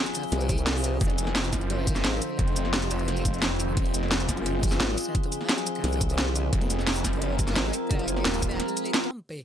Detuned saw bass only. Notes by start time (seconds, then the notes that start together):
1.01 F1
1.18 F1
1.53 F#1
2.39 F1
2.91 F1
3.77 F1
3.94 F1
4.29 F#1
6.53 F1
6.70 F1
7.04 F#1
8.25 D#1